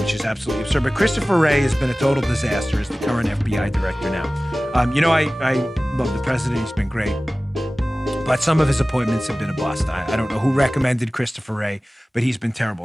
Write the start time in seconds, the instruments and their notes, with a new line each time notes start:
Already playing: upright bass G#1
0.00 upright piano G#4 C5
0.20 upright bass C2, cross-stick, closed hi-hat, cabasa
0.48 upright bass A#1, tenor saxophone D4, clean electric guitar D#4 G4 C5, upright piano D#4 G4 G#4 C5, closed hi-hat, cabasa
0.70 upright bass G#1, tenor saxophone D#4, muted clean electric guitar stroke, kick, closed hi-hat, cabasa
0.99 upright bass G1, clean electric guitar D#4 G4 C5, upright piano D#4 G4 G#4 C5, tenor saxophone F4, closed hi-hat, cabasa
1.21 upright bass A#1, tenor saxophone G4, cross-stick, closed hi-hat, cabasa
1.49 upright bass G#1, clean electric guitar D#4 G4 C5, upright piano D#4 G4 G#4 C5, tenor saxophone G#4, closed hi-hat, cabasa
1.72 upright bass D#2, tenor saxophone C5, kick, closed hi-hat, cabasa
2.00 clean electric guitar D#4 G4 C5, upright piano D#4 G4 A#4 C5, tenor saxophone A#4, closed hi-hat, cabasa
2.22 upright bass D2, tenor saxophone D5, cross-stick, closed hi-hat, cabasa
2.51 upright bass C2, clean electric guitar D#4 G4 C5, upright piano D#4 G4 A#4 C5, closed hi-hat, cabasa
2.73 upright bass D#2, muted clean electric guitar stroke, kick, snare, cabasa
2.90 snare
3.01 clean electric guitar D#4 G4 C5, upright piano D#4 G4 A#4 C5, cabasa
3.07 snare
3.23 upright bass G#1, snare, cabasa
3.40 floor tom
3.51 clean electric guitar D#4 G4 C5, upright piano D#4 G4 A#4 C5, cabasa
3.57 floor tom
3.74 upright bass A#1, melodica A#4, kick, crash
4.01 clean electric guitar F4 G#4 D5, upright piano F4 G#4 A#4 D5, closed hi-hat
4.24 upright bass D2, cross-stick
4.52 upright bass C2, clean electric guitar F4 G#4 D5, upright piano F4 G#4 A#4 D5, melodica D5, closed hi-hat
4.75 upright bass A#1, kick
5.04 upright bass G#1, clean electric guitar F4 G#4 D5, upright piano F4 G#4 A#4 D5, closed hi-hat
5.26 upright bass A#1, melodica D5, cross-stick
5.54 upright piano F4 G#4 A#4 D5, clean electric guitar F4 G#4 D5, closed hi-hat
5.77 upright bass C2, melodica C5, kick
6.04 clean electric guitar E4 A#4 C5, upright piano E4 G4 A#4 C5, melodica A#4, closed hi-hat
6.27 upright bass D2, cross-stick
6.54 upright bass E2, clean electric guitar E4 A#4 C5, upright piano E4 G4 A#4 C5, closed hi-hat
6.77 upright bass C2, kick
7.05 upright bass D2, upright piano E4 G4 A#4 C5, clean electric guitar E4 A#4 C5, closed hi-hat
7.28 upright bass G1, cross-stick
7.55 clean electric guitar E4 A#4 C5, upright piano E4 G4 A#4 C5, closed hi-hat
7.79 upright bass G#1, melodica C5, kick
8.06 clean electric guitar D#4 G4 C5, upright piano D#4 G4 G#4 C5, closed hi-hat
8.29 upright bass A#1, melodica D5, cross-stick
8.56 upright bass C2, upright piano D#4 G4 G#4 C5, clean electric guitar D#4 G4 C5, melodica D#5, closed hi-hat
8.79 kick
9.07 clean electric guitar D#4 G4 C5, upright piano D#4 G4 G#4 C5, closed hi-hat
9.30 upright bass D2, melodica D#5, cross-stick
9.57 clean electric guitar D#4 G4 C5, upright piano D#4 G4 G#4 C5, melodica C5, closed hi-hat
9.80 upright bass D#2, kick
10.08 upright piano D#4 G4 A#4 C5, clean electric guitar D#4 G4 C5, closed hi-hat
10.30 upright bass G2, cross-stick
10.59 upright bass D#2, clean electric guitar D#4 G4 C5, upright piano D#4 G4 A#4 C5, closed hi-hat